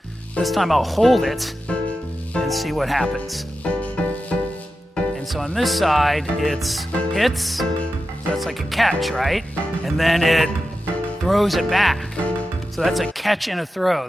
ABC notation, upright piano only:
X:1
M:4/4
L:1/8
Q:1/4=183
K:Am
V:1 name="Upright piano"
z2 [EAc] z3 [EAc] z | z2 [EAc] z3 [EAca] g | z2 [DGB] z3 [DGB] z | [DGB] z [DGB] z3 [DGB] z |
z2 [EAc] z3 [EAd] z | z2 [EAc] z3 [EAc] z | z2 [DGB] z3 [DGB] z | z2 [DGd] z2 f [DGBg] b |
z2 [DFA] z3 [DFA] z | z2 [DFA] z3 [DFA] z |]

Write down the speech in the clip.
This time, I'll hold it and see what happens. And so, on this side, it's hits, so that's like a catch, right? And then it throws it back. So, that's a catch and a throw.